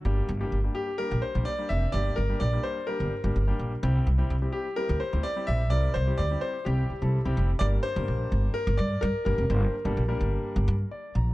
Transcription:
X:1
M:4/4
L:1/16
Q:1/4=127
K:Gdor
V:1 name="Grand piano"
z6 G2 B2 c2 d2 e2 | d2 B2 d2 c2 B6 z2 | z6 G2 B2 c2 d2 e2 | d2 c2 d2 c2 G6 z2 |
d2 c6 B2 d2 B2 B2- | B6 z8 z2 |]
V:2 name="Grand piano"
[G,B,DG]2 z [G,B,DG] z [G,B,DG]2 z [G,B,DG]2 z [G,B,DG] z [G,B,DG]2 z | [G,B,DG]2 z [G,B,DG] z [G,B,DG]2 z [G,B,DG]2 z [G,B,DG] z [G,B,DG]2 z | [G,CEG]2 z [G,CEG] z [G,CEG]2 z [G,CEG]2 z [G,CEG] z [G,CEG]2 z | [G,CEB]2 z [G,CEG] z [G,CEG]2 z [G,CEG]2 z [G,CEA] z [G,CEG]2 z |
[G,B,DGB]2 z [G,B,DGB]4- [G,B,DGB] z6 [G,B,DGB] z | [G,B,DGc]2 z [G,B,DGA] z [G,B,DGB]4- [G,B,DGB] z2 d2 b2 |]
V:3 name="Upright bass" clef=bass
G,,,2 G,,,2 G,,,2 z3 B,,, z B,,, z2 F,,,2 | G,,,2 G,,,2 B,,,2 z3 G,,, z G,,, G,,,2 B,,,2 | C,,2 C,,2 C,,2 z3 D,, z D,, z2 B,,,2 | C,,2 C,,2 D,,2 z2 C,,2 z C,,2 C,, F,,,2 |
G,,,2 z G,,, B,,,2 G,,,2 z G,,, G,,2 G,, z G,,, F,,, | G,,,2 z G,,, B,,,2 G,,,2 z G,,, G,,2 z2 B,,,2 |]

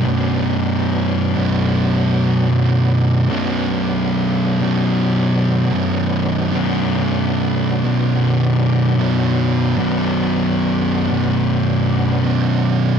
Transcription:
X:1
M:4/4
L:1/8
Q:"Swing" 1/4=74
K:Bm
V:1 name="Tonewheel organ"
[F,B,D]8- | [F,B,D]8- | [F,B,D]8- | [F,B,D]8 |]
V:2 name="Distorted electric guitar" clef=bass
[B,,,F,,B,,]8 | [B,,,F,,B,,]8 | [B,,,F,,B,,]8 | [B,,,F,,B,,]8 |]
V:3 name="Distorted electric guitar" clef=bass
[B,,,F,,B,,]3 [B,,,F,,B,,]3 [B,,,F,,B,,]2 | [B,,,F,,B,,]3 [B,,,F,,B,,]3 [B,,,F,,B,,]2 | [B,,,F,,B,,]3 [B,,,F,,B,,]3 [B,,,F,,B,,]2 | [B,,,F,,B,,]3 [B,,,F,,B,,]3 [B,,,F,,B,,]2 |]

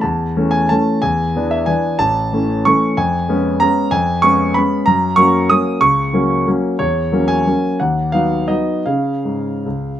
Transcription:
X:1
M:3/4
L:1/8
Q:1/4=184
K:A
V:1 name="Grand piano"
a3 g a2 | g3 e g2 | a4 c'2 | [K:F#] g4 a2 |
g2 c'2 b2 | a2 c'2 d'2 | c'3 z3 | c3 g3 |
f2 e2 d2 | e6 |]
V:2 name="Grand piano"
E,,2 [E,A,C]2 [E,A,C]2 | E,,2 [E,B,D]2 [E,B,D]2 | A,,,2 [E,A,C]2 [E,A,C]2 | [K:F#] E,,2 [G,B,C]2 [G,B,C]2 |
E,,2 [G,B,C]2 [G,B,C]2 | F,,2 [F,A,C]2 [F,A,C]2 | C,,2 [F,A,C]2 [F,A,C]2 | =E,,2 [F,A,C]2 [F,A,C]2 |
D,,2 [F,B,D]2 [F,B,D]2 | [C,CG]2 G,,2 C,,2 |]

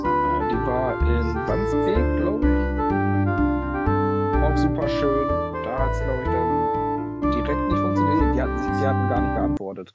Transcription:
X:1
M:5/4
L:1/16
Q:1/4=125
K:C
V:1 name="Celesta"
c'2 z2 a8- a2 z6 | z16 z4 | z4 d4 e8- e2 z2 | z16 z4 |]
V:2 name="Accordion"
B3 A G3 F4 G A4 c3 z | B3 A G3 F4 G A4 G3 z | d6 c2 B4 A6 z2 | d2 c2 d2 B2 A2 G8 z2 |]
V:3 name="Harp"
F2 F2 A2 F4 A2 E2 D2 F2 G2 | D4 G2 D2 D2 C2 C4 D2 D2 | E2 E2 A2 G4 A2 E2 D2 E2 F2 | D4 G2 D2 D2 C2 C4 D2 D2 |]
V:4 name="Upright bass" clef=bass
D,,4 A,,,4 D,,4 A,,,4 D,,4 | C,,4 G,,4 C,,4 G,,4 B,,,4 | A,,,4 E,,4 A,,,4 E,,4 A,,,4 | C,,4 G,,4 C,,4 G,,4 C,,4 |]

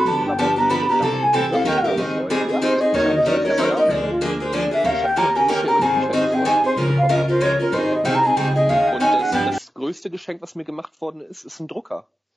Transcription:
X:1
M:3/4
L:1/16
Q:"Swing" 1/4=188
K:C
V:1 name="Flute"
a2 g2 a2 _b2 =b2 _b2 | a2 _a2 g2 f2 g3 z | [K:Ab] z8 c2 e2 | d2 e2 =d2 _d2 c2 e2 |
=d2 F2 A2 c2 d2 _f2 | f2 g2 b2 a2 g2 b2 | a2 c2 e2 g2 a2 c2 | z2 f2 e2 c2 d2 B2 |
c2 e2 (3g2 b2 a2 g2 e2 | f2 g2 a2 _g2 =g2 g2 |]
V:2 name="Steel-string acoustic guitar"
[D,F,B,DG]2 z2 [D,F,B,DG]2 [B,DG]2 [D,F,B,DG]2 [B,DG]2 | [C,E,G,CEA]2 z2 [C,E,G,CEA]2 [G,CEA]2 [_E,_B,_DG_B]2 [DGB]2 | [K:Ab] [E,G,CEA]2 z2 [E,G,CEA]2 [CEA]2 [E,G,CEA]2 [CEA]2 | [E,_G,DEB]2 z2 [E,G,DEB]2 [DEB]2 [E,G,DEB]2 [DEB]2 |
[=D,F,B,=DA]2 z2 [D,F,B,DA]2 [B,DA]2 [D,F,B,DA]2 [B,DA]2 | [E,B,DGB]2 z2 [E,B,DGB]2 [DGB]2 [E,B,DGB]2 [DGB]2 | [E,G,CEA]2 z2 [E,G,CEA]2 [CEA]2 [E,G,CEA]2 [CEA]2 | [D,F,A,DFB]2 z2 [D,F,A,DFB]2 [A,DFB]2 [D,F,A,DFB]2 [A,DFB]2 |
[E,G,CEA]2 z2 [E,G,CEA]2 [CEA]2 [E,G,CEA]2 [CEA]2 | [E,A,DEA]2 z2 [E,A,DEA]2 [DEA]2 [=D,F,=B,=DG]2 [B,DG]2 |]
V:3 name="Upright bass" clef=bass
G,,,12 | C,,8 _E,,4 | [K:Ab] A,,,12 | E,,12 |
=D,,12 | E,,12 | A,,,12 | D,,12 |
A,,,4 C,,4 D,,4 | E,,8 G,,4 |]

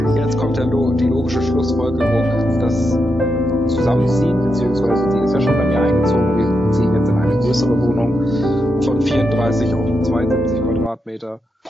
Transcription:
X:1
M:3/4
L:1/16
Q:1/4=102
K:Ador
V:1 name="Grand piano"
A8 G4 | d8 c4 | B6 z2 G4 | d2 B2 A8 |
B8 G4 | d8 c4 |]
V:2 name="Grand piano"
A,,, B, [CE] E,, B, E,, [CE] B, E,, B, [CE] E,, | A,,, C [CE] E,, C E,, [CE] C E,, C [CE] E,, | B,,, G, [B,D] B,, G, B,, [B,D] G, B,, G, [B,D] B,, | D,, F, [B,D] A,, F, A,, [B,D] F, A,, F, [B,D] A,, |
B,,, A, [B,D] F,, A, F,, [B,D] A, F,, A, [B,D] F,, | A,,, A, [CE] E,, A, E,, [CE] A, E,, A, [CE] E,, |]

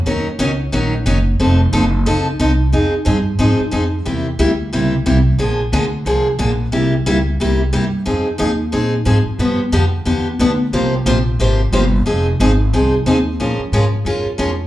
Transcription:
X:1
M:4/4
L:1/8
Q:"Swing" 1/4=180
K:Fphr
V:1 name="Steel-string acoustic guitar"
[E,G,DEB] z [E,G,DEB] z [E,G,DEB] z [E,G,DEB] z | [F,CE=A] z [F,CEA] z [F,CEA] z [F,CEA] z | [K:Fm] [F,CEA] z [F,CEA] z [F,CEA] z [F,CEA] z | [C,G,B,=EG] z [C,G,B,EG] z [C,G,B,EG] z [C,G,B,EG] z |
[=D,F,B,=DA] z [D,F,B,DA] z [D,F,B,DA] z [D,F,B,DA] z | [C,G,B,=EG] z [C,G,B,EG] z [C,G,B,EG] z [C,G,B,EG] z | [F,CEA] z [F,CEA] z [F,CEA] z [F,CEA] z | [=D,F,=B,=DG] z [D,F,B,DG] z [D,F,B,DG] z [D,F,B,DG] z |
[C,F,B,FGc] z [C,F,B,FGc] z [C,F,B,FGc] z [C,F,B,FGc] z | [F,CEA] z [F,CEA] z [F,CEA] z [F,CEA] z | [K:Bbm] [F,A,DFB] z [F,A,DFB] z [F,A,DFB] z [F,A,DFB] z |]
V:2 name="Upright bass" clef=bass
E,,2 D,,2 B,,,2 G,,,2 | F,,,2 G,,,2 D,,2 C,,2 | [K:Fm] F,,2 G,,2 A,, z F,,2 | =E,,2 =D,,2 _D,,2 C,,2 |
B,,,2 =D,,2 C,,2 B,,,2 | C,,2 D,,2 C,,2 G,,2 | F,,2 E,,2 B,,2 A,, z | G,,2 F,,2 =E,,2 =D,,2 |
C,,2 B,,,2 A,,,2 G,,,2 | F,,,2 A,,,2 C,,2 E,,2 | [K:Bbm] B,, z A,,2 G,, z F,,2 |]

